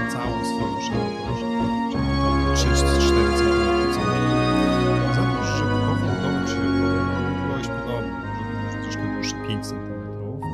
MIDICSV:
0, 0, Header, 1, 11, 480
1, 0, Start_track
1, 0, Tempo, 674916
1, 1378, Time_signature, 3, 2, 24, 8
1, 2341, Tempo, 690449
1, 3781, Tempo, 717703
1, 5701, Tempo, 733496
1, 7207, End_track
2, 0, Start_track
2, 0, Title_t, "Flute section"
2, 0, Program_c, 0, 73
2, 0, Note_on_c, 0, 89, 92
2, 159, Note_off_c, 0, 89, 0
2, 1372, Note_on_c, 0, 92, 92
2, 2786, Note_off_c, 0, 92, 0
2, 2819, Note_on_c, 0, 90, 92
2, 4742, Note_on_c, 0, 89, 83
2, 4747, Note_off_c, 0, 90, 0
2, 5988, Note_off_c, 0, 89, 0
2, 6185, Note_on_c, 0, 87, 69
2, 6927, Note_off_c, 0, 87, 0
2, 7207, End_track
3, 0, Start_track
3, 0, Title_t, "Violin section"
3, 0, Program_c, 1, 48
3, 0, Note_on_c, 1, 82, 127
3, 641, Note_off_c, 1, 82, 0
3, 659, Note_on_c, 1, 80, 121
3, 894, Note_on_c, 1, 82, 127
3, 897, Note_off_c, 1, 80, 0
3, 1375, Note_on_c, 1, 85, 127
3, 1378, Note_off_c, 1, 82, 0
3, 1847, Note_off_c, 1, 85, 0
3, 1850, Note_on_c, 1, 89, 127
3, 2794, Note_off_c, 1, 89, 0
3, 2819, Note_on_c, 1, 87, 127
3, 3525, Note_off_c, 1, 87, 0
3, 3546, Note_on_c, 1, 85, 119
3, 3776, Note_on_c, 1, 83, 124
3, 3781, Note_off_c, 1, 85, 0
3, 4253, Note_on_c, 1, 78, 121
3, 4256, Note_off_c, 1, 83, 0
3, 4501, Note_on_c, 1, 85, 117
3, 4502, Note_off_c, 1, 78, 0
3, 4966, Note_on_c, 1, 83, 95
3, 4980, Note_off_c, 1, 85, 0
3, 5211, Note_off_c, 1, 83, 0
3, 5212, Note_on_c, 1, 82, 99
3, 5684, Note_off_c, 1, 82, 0
3, 5692, Note_on_c, 1, 82, 97
3, 6170, Note_off_c, 1, 82, 0
3, 6183, Note_on_c, 1, 80, 71
3, 6906, Note_off_c, 1, 80, 0
3, 7207, End_track
4, 0, Start_track
4, 0, Title_t, "Oboe"
4, 0, Program_c, 2, 68
4, 0, Note_on_c, 2, 73, 88
4, 110, Note_off_c, 2, 73, 0
4, 1379, Note_on_c, 2, 73, 101
4, 4232, Note_off_c, 2, 73, 0
4, 4252, Note_on_c, 2, 70, 87
4, 5672, Note_off_c, 2, 70, 0
4, 5700, Note_on_c, 2, 72, 61
4, 6901, Note_off_c, 2, 72, 0
4, 7207, End_track
5, 0, Start_track
5, 0, Title_t, "Violin section"
5, 0, Program_c, 3, 48
5, 0, Note_on_c, 3, 70, 113
5, 643, Note_off_c, 3, 70, 0
5, 654, Note_on_c, 3, 68, 97
5, 891, Note_on_c, 3, 70, 98
5, 894, Note_off_c, 3, 68, 0
5, 1371, Note_on_c, 3, 73, 111
5, 1376, Note_off_c, 3, 70, 0
5, 1855, Note_off_c, 3, 73, 0
5, 1860, Note_on_c, 3, 77, 127
5, 2818, Note_off_c, 3, 77, 0
5, 2818, Note_on_c, 3, 75, 113
5, 3524, Note_off_c, 3, 75, 0
5, 3536, Note_on_c, 3, 73, 102
5, 3781, Note_off_c, 3, 73, 0
5, 3781, Note_on_c, 3, 71, 101
5, 4259, Note_off_c, 3, 71, 0
5, 4263, Note_on_c, 3, 66, 98
5, 4503, Note_off_c, 3, 66, 0
5, 4510, Note_on_c, 3, 73, 97
5, 4984, Note_off_c, 3, 73, 0
5, 4984, Note_on_c, 3, 71, 85
5, 5219, Note_off_c, 3, 71, 0
5, 5227, Note_on_c, 3, 70, 77
5, 5700, Note_off_c, 3, 70, 0
5, 5708, Note_on_c, 3, 70, 85
5, 6178, Note_off_c, 3, 70, 0
5, 6182, Note_on_c, 3, 68, 67
5, 6906, Note_off_c, 3, 68, 0
5, 7142, Note_on_c, 3, 82, 74
5, 7207, Note_off_c, 3, 82, 0
5, 7207, End_track
6, 0, Start_track
6, 0, Title_t, "Grand piano"
6, 0, Program_c, 4, 0
6, 0, Note_on_c, 4, 34, 80
6, 56, Note_on_c, 4, 61, 67
6, 81, Control_c, 4, 64, 127
6, 170, Note_on_c, 4, 65, 76
6, 249, Note_off_c, 4, 61, 0
6, 286, Note_on_c, 4, 61, 72
6, 365, Note_off_c, 4, 65, 0
6, 411, Note_on_c, 4, 70, 74
6, 483, Note_off_c, 4, 61, 0
6, 541, Note_on_c, 4, 73, 69
6, 605, Note_off_c, 4, 70, 0
6, 658, Note_on_c, 4, 70, 77
6, 730, Note_off_c, 4, 73, 0
6, 767, Note_on_c, 4, 65, 72
6, 849, Note_off_c, 4, 70, 0
6, 888, Note_on_c, 4, 70, 72
6, 963, Note_off_c, 4, 65, 0
6, 1007, Note_on_c, 4, 73, 79
6, 1085, Note_off_c, 4, 70, 0
6, 1141, Note_on_c, 4, 70, 78
6, 1205, Note_off_c, 4, 73, 0
6, 1253, Note_on_c, 4, 61, 74
6, 1332, Note_off_c, 4, 70, 0
6, 1344, Note_off_c, 4, 34, 0
6, 1376, Note_off_c, 4, 61, 0
6, 1381, Note_on_c, 4, 37, 95
6, 1390, Control_c, 4, 64, 0
6, 1498, Note_on_c, 4, 61, 78
6, 1517, Control_c, 4, 64, 127
6, 1619, Note_on_c, 4, 65, 76
6, 1690, Note_off_c, 4, 61, 0
6, 1729, Note_on_c, 4, 61, 77
6, 1810, Note_off_c, 4, 65, 0
6, 1852, Note_on_c, 4, 71, 79
6, 1926, Note_off_c, 4, 61, 0
6, 1974, Note_on_c, 4, 73, 79
6, 2048, Note_off_c, 4, 71, 0
6, 2097, Note_on_c, 4, 71, 83
6, 2169, Note_off_c, 4, 73, 0
6, 2212, Note_on_c, 4, 65, 77
6, 2291, Note_off_c, 4, 71, 0
6, 2337, Note_on_c, 4, 71, 71
6, 2409, Note_off_c, 4, 65, 0
6, 2458, Note_on_c, 4, 73, 82
6, 2530, Note_off_c, 4, 71, 0
6, 2572, Note_on_c, 4, 71, 80
6, 2650, Note_off_c, 4, 73, 0
6, 2699, Note_on_c, 4, 61, 74
6, 2766, Note_off_c, 4, 71, 0
6, 2791, Note_off_c, 4, 37, 0
6, 2807, Note_on_c, 4, 35, 88
6, 2817, Note_off_c, 4, 61, 0
6, 2830, Control_c, 4, 64, 0
6, 2926, Note_on_c, 4, 61, 74
6, 2957, Control_c, 4, 64, 127
6, 3049, Note_on_c, 4, 66, 75
6, 3121, Note_off_c, 4, 61, 0
6, 3178, Note_on_c, 4, 61, 75
6, 3244, Note_off_c, 4, 66, 0
6, 3292, Note_on_c, 4, 71, 78
6, 3370, Note_off_c, 4, 61, 0
6, 3417, Note_on_c, 4, 73, 76
6, 3489, Note_off_c, 4, 71, 0
6, 3537, Note_on_c, 4, 71, 73
6, 3612, Note_off_c, 4, 73, 0
6, 3661, Note_on_c, 4, 66, 75
6, 3733, Note_off_c, 4, 71, 0
6, 3749, Note_off_c, 4, 35, 0
6, 3773, Note_on_c, 4, 71, 65
6, 3853, Note_off_c, 4, 66, 0
6, 3889, Note_on_c, 4, 73, 78
6, 3965, Note_off_c, 4, 71, 0
6, 4016, Note_on_c, 4, 71, 71
6, 4083, Note_off_c, 4, 73, 0
6, 4135, Note_on_c, 4, 61, 66
6, 4209, Note_off_c, 4, 71, 0
6, 4252, Note_on_c, 4, 42, 82
6, 4258, Note_off_c, 4, 61, 0
6, 4273, Control_c, 4, 64, 0
6, 4379, Control_c, 4, 64, 127
6, 4381, Note_on_c, 4, 61, 66
6, 4503, Note_on_c, 4, 65, 70
6, 4577, Note_off_c, 4, 61, 0
6, 4629, Note_on_c, 4, 61, 63
6, 4697, Note_off_c, 4, 65, 0
6, 4742, Note_on_c, 4, 70, 65
6, 4818, Note_off_c, 4, 61, 0
6, 4866, Note_on_c, 4, 73, 63
6, 4933, Note_off_c, 4, 70, 0
6, 4986, Note_on_c, 4, 70, 57
6, 5053, Note_off_c, 4, 73, 0
6, 5104, Note_on_c, 4, 65, 56
6, 5173, Note_off_c, 4, 70, 0
6, 5223, Note_on_c, 4, 70, 58
6, 5292, Note_off_c, 4, 65, 0
6, 5338, Note_on_c, 4, 73, 60
6, 5412, Note_off_c, 4, 70, 0
6, 5458, Note_on_c, 4, 70, 61
6, 5531, Note_off_c, 4, 73, 0
6, 5571, Note_on_c, 4, 61, 52
6, 5653, Note_off_c, 4, 70, 0
6, 5672, Note_off_c, 4, 42, 0
6, 5698, Note_off_c, 4, 61, 0
6, 5700, Note_on_c, 4, 44, 61
6, 5716, Control_c, 4, 64, 0
6, 5818, Control_c, 4, 64, 127
6, 5826, Note_on_c, 4, 60, 48
6, 5946, Note_on_c, 4, 63, 54
6, 6017, Note_off_c, 4, 60, 0
6, 6066, Note_on_c, 4, 60, 47
6, 6138, Note_off_c, 4, 63, 0
6, 6188, Note_on_c, 4, 68, 54
6, 6258, Note_off_c, 4, 60, 0
6, 6308, Note_on_c, 4, 72, 50
6, 6379, Note_off_c, 4, 68, 0
6, 6431, Note_on_c, 4, 68, 52
6, 6499, Note_off_c, 4, 72, 0
6, 6554, Note_on_c, 4, 63, 50
6, 6621, Note_off_c, 4, 68, 0
6, 6668, Note_on_c, 4, 68, 49
6, 6742, Note_off_c, 4, 63, 0
6, 6790, Note_on_c, 4, 72, 55
6, 6860, Note_off_c, 4, 68, 0
6, 6906, Note_on_c, 4, 68, 51
6, 6981, Note_off_c, 4, 72, 0
6, 7025, Note_on_c, 4, 60, 50
6, 7097, Note_off_c, 4, 68, 0
6, 7117, Note_off_c, 4, 44, 0
6, 7134, Note_on_c, 4, 82, 89
6, 7143, Note_off_c, 4, 60, 0
6, 7143, Note_on_c, 4, 39, 65
6, 7157, Control_c, 4, 64, 0
6, 7207, Note_off_c, 4, 39, 0
6, 7207, Note_off_c, 4, 82, 0
6, 7207, End_track
7, 0, Start_track
7, 0, Title_t, "Viola section"
7, 0, Program_c, 5, 48
7, 182, Note_on_c, 5, 65, 83
7, 184, Note_on_c, 5, 61, 80
7, 239, Note_off_c, 5, 65, 0
7, 241, Note_off_c, 5, 61, 0
7, 423, Note_on_c, 5, 65, 86
7, 425, Note_on_c, 5, 61, 84
7, 480, Note_off_c, 5, 65, 0
7, 482, Note_off_c, 5, 61, 0
7, 661, Note_on_c, 5, 61, 83
7, 661, Note_on_c, 5, 65, 91
7, 717, Note_off_c, 5, 61, 0
7, 718, Note_off_c, 5, 65, 0
7, 899, Note_on_c, 5, 61, 82
7, 899, Note_on_c, 5, 65, 87
7, 956, Note_off_c, 5, 61, 0
7, 956, Note_off_c, 5, 65, 0
7, 1137, Note_on_c, 5, 65, 90
7, 1141, Note_on_c, 5, 61, 86
7, 1194, Note_off_c, 5, 65, 0
7, 1198, Note_off_c, 5, 61, 0
7, 1382, Note_on_c, 5, 56, 102
7, 1385, Note_on_c, 5, 61, 103
7, 1605, Note_off_c, 5, 61, 0
7, 1625, Note_on_c, 5, 65, 98
7, 1861, Note_off_c, 5, 65, 0
7, 1872, Note_on_c, 5, 65, 109
7, 2791, Note_off_c, 5, 56, 0
7, 2805, Note_off_c, 5, 65, 0
7, 2817, Note_on_c, 5, 59, 102
7, 2820, Note_on_c, 5, 68, 97
7, 3049, Note_off_c, 5, 59, 0
7, 3056, Note_on_c, 5, 61, 98
7, 3287, Note_off_c, 5, 68, 0
7, 3294, Note_on_c, 5, 66, 107
7, 3538, Note_off_c, 5, 66, 0
7, 3538, Note_on_c, 5, 65, 94
7, 3782, Note_off_c, 5, 65, 0
7, 3783, Note_off_c, 5, 61, 0
7, 3784, Note_on_c, 5, 63, 91
7, 3785, Note_off_c, 5, 63, 0
7, 3785, Note_on_c, 5, 63, 90
7, 4025, Note_on_c, 5, 61, 94
7, 4261, Note_off_c, 5, 63, 0
7, 4262, Note_on_c, 5, 58, 89
7, 4263, Note_off_c, 5, 61, 0
7, 4265, Note_on_c, 5, 66, 92
7, 4738, Note_off_c, 5, 58, 0
7, 4747, Note_on_c, 5, 58, 90
7, 4978, Note_off_c, 5, 58, 0
7, 4985, Note_on_c, 5, 61, 79
7, 5202, Note_off_c, 5, 66, 0
7, 5219, Note_on_c, 5, 65, 75
7, 5453, Note_off_c, 5, 61, 0
7, 5458, Note_off_c, 5, 65, 0
7, 5461, Note_on_c, 5, 61, 79
7, 5704, Note_off_c, 5, 61, 0
7, 5709, Note_on_c, 5, 63, 70
7, 5710, Note_on_c, 5, 60, 74
7, 6987, Note_off_c, 5, 60, 0
7, 6987, Note_off_c, 5, 63, 0
7, 7207, End_track
8, 0, Start_track
8, 0, Title_t, "Clarinet"
8, 0, Program_c, 6, 71
8, 0, Note_on_c, 6, 58, 95
8, 106, Note_off_c, 6, 58, 0
8, 1378, Note_on_c, 6, 59, 107
8, 4232, Note_off_c, 6, 59, 0
8, 4271, Note_on_c, 6, 61, 93
8, 5682, Note_off_c, 6, 61, 0
8, 5702, Note_on_c, 6, 63, 75
8, 6903, Note_off_c, 6, 63, 0
8, 7207, End_track
9, 0, Start_track
9, 0, Title_t, "French horn section"
9, 0, Program_c, 7, 60
9, 0, Note_on_c, 7, 58, 105
9, 659, Note_off_c, 7, 58, 0
9, 661, Note_on_c, 7, 56, 102
9, 893, Note_off_c, 7, 56, 0
9, 898, Note_on_c, 7, 58, 117
9, 1370, Note_off_c, 7, 58, 0
9, 1381, Note_on_c, 7, 61, 118
9, 1741, Note_off_c, 7, 61, 0
9, 1862, Note_on_c, 7, 65, 127
9, 2800, Note_off_c, 7, 65, 0
9, 2825, Note_on_c, 7, 63, 127
9, 3528, Note_off_c, 7, 63, 0
9, 3535, Note_on_c, 7, 61, 98
9, 3775, Note_off_c, 7, 61, 0
9, 3791, Note_on_c, 7, 59, 114
9, 4264, Note_off_c, 7, 59, 0
9, 4265, Note_on_c, 7, 54, 103
9, 4508, Note_off_c, 7, 54, 0
9, 4515, Note_on_c, 7, 61, 103
9, 4984, Note_on_c, 7, 59, 84
9, 4987, Note_off_c, 7, 61, 0
9, 5220, Note_off_c, 7, 59, 0
9, 5224, Note_on_c, 7, 58, 84
9, 5683, Note_off_c, 7, 58, 0
9, 5691, Note_on_c, 7, 58, 80
9, 6169, Note_off_c, 7, 58, 0
9, 6191, Note_on_c, 7, 56, 61
9, 6910, Note_off_c, 7, 56, 0
9, 7207, End_track
10, 0, Start_track
10, 0, Title_t, "Cello section"
10, 0, Program_c, 8, 48
10, 0, Note_on_c, 8, 58, 110
10, 644, Note_off_c, 8, 58, 0
10, 660, Note_on_c, 8, 56, 108
10, 894, Note_on_c, 8, 58, 110
10, 898, Note_off_c, 8, 56, 0
10, 1378, Note_off_c, 8, 58, 0
10, 1381, Note_on_c, 8, 61, 121
10, 1850, Note_off_c, 8, 61, 0
10, 1862, Note_on_c, 8, 65, 127
10, 2818, Note_on_c, 8, 63, 125
10, 2819, Note_off_c, 8, 65, 0
10, 3539, Note_off_c, 8, 63, 0
10, 3546, Note_on_c, 8, 61, 112
10, 3785, Note_off_c, 8, 61, 0
10, 3788, Note_on_c, 8, 59, 101
10, 4262, Note_off_c, 8, 59, 0
10, 4270, Note_on_c, 8, 54, 101
10, 4506, Note_off_c, 8, 54, 0
10, 4514, Note_on_c, 8, 61, 94
10, 4986, Note_off_c, 8, 61, 0
10, 4992, Note_on_c, 8, 59, 92
10, 5224, Note_off_c, 8, 59, 0
10, 5228, Note_on_c, 8, 58, 83
10, 5700, Note_off_c, 8, 58, 0
10, 5708, Note_on_c, 8, 58, 86
10, 6178, Note_off_c, 8, 58, 0
10, 6188, Note_on_c, 8, 56, 62
10, 6894, Note_off_c, 8, 56, 0
10, 7151, Note_on_c, 8, 39, 72
10, 7207, Note_off_c, 8, 39, 0
10, 7207, End_track
11, 0, Start_track
11, 0, Title_t, "Double bass section"
11, 0, Program_c, 10, 48
11, 181, Note_on_c, 10, 34, 96
11, 238, Note_off_c, 10, 34, 0
11, 419, Note_on_c, 10, 34, 87
11, 476, Note_off_c, 10, 34, 0
11, 660, Note_on_c, 10, 34, 88
11, 717, Note_off_c, 10, 34, 0
11, 898, Note_on_c, 10, 34, 103
11, 955, Note_off_c, 10, 34, 0
11, 1138, Note_on_c, 10, 34, 93
11, 1195, Note_off_c, 10, 34, 0
11, 1374, Note_on_c, 10, 37, 105
11, 2787, Note_off_c, 10, 37, 0
11, 2819, Note_on_c, 10, 35, 105
11, 3764, Note_off_c, 10, 35, 0
11, 3780, Note_on_c, 10, 32, 94
11, 4249, Note_off_c, 10, 32, 0
11, 4258, Note_on_c, 10, 30, 97
11, 5216, Note_on_c, 10, 34, 80
11, 5218, Note_off_c, 10, 30, 0
11, 5700, Note_on_c, 10, 32, 74
11, 5701, Note_off_c, 10, 34, 0
11, 6982, Note_off_c, 10, 32, 0
11, 7141, Note_on_c, 10, 39, 77
11, 7207, Note_off_c, 10, 39, 0
11, 7207, End_track
0, 0, End_of_file